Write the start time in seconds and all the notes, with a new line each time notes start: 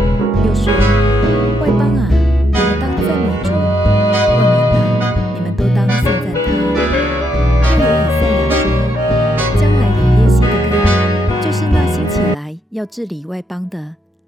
Already playing: E1 C#3 G#3 B3 C#4 E4 B4
0.19 G#3 C#4 F#4 A#4, muted upright bass stroke
0.34 F#1 C#3 G#3 B3 E4
0.66 E3 B3 C#4 G#4
0.78 G#1 C#3 G#3 B3 E4 G#4 B4 C#5 E5
1.22 A#1 C#3 G#3 A#3 B3 D#4 E4 G#4 C#5
1.66 B1 C#3 G#3 B3 C#4 E4 F#4 B4
2.09 C#2 C#3 G#3 B3 E4
2.53 D#2 G#2 F#3 B3 D#4 G#4 B4 D#5 F#5
2.85 D#3 G#3 B3 F#4
2.97 E2 G#2 F#3 G#3 B3 C#4 D#4 F#4 A#4
3.27 G#3 D#4 F#4 B4
3.41 F#2 G#2 F#3 B3 D#4 F#4 G#4 B4 D#5
3.84 G#2 F#3 B3 D#4
4.12 G#4 B4 D#5 F#5
4.27 G#2 B2 F#3 B3 D#4
4.71 G#2 A#2 F#3 B3 D#4
5.00 G#4 B4 D#5 F#5
5.15 G#2 F#3 B3 D#4
5.58 G#2 B2 F#3 B3 D#4
5.87 G#4 B4 D5 F#5
6.02 E2 E3 A#3 B3 D4 F#4 G#4 C#5
6.31 G#3 D4 E4 B4, muted upright bass stroke
6.46 D2 E3 B3 D4 G#4
6.74 F#3 G#3 B3 D4 E4 G#4 B4 D5 E5
6.89 C#2 E3 A#3 B3 D4 F#4 G#4 C#5
7.20 B3 E4 G#4 D5
7.33 B1 E3 B3 D4 G#4
7.62 A#3 D4 F#4 G4 A#4 C#5 D#5
7.77 D#2 D#3 A#3 C#4 G4 A#4 D#5
8.08 A#3 D#4 G4 C#5
8.20 C#2 D#3 A#3 C#4 G4
8.49 A#3 C#4 D#4 G4 A#4 C#5 D#5
8.65 B1 D#3 A#3 C#4 G4
8.87 C#5
8.94 C#4 G4 A#4 D#5
9.08 A#1 D#3 A#3 C#4 G4
9.37 A#3 D#4 F#4 G4 G#4 B4 C#5
9.52 G#1 G#2 F#3 B3 D#4 G#4
9.82 D#3 G#3 B3 F#4
9.96 B1 G#2 F#3 B3 D#4
10.25 G#3 C#4 F#4 A#4
10.40 D#2 G#2 F#3 B3 D#4 G#4
10.71 F#3 B3 D#4 G#4
10.83 F#2 G#2 F#3 B3 D#4 F#4 G#4 B4 D#5
11.27 G#2 D#3 F#3 G#3 B3 D#4 F#4
11.71 E2 G#2 D#3 F#3 G#3 B3 D#4 F#4
11.99 B2 D#3 F#3 G#3 B3 D#4 G#4
12.15 F#2 G#2 F#3 B3 D#4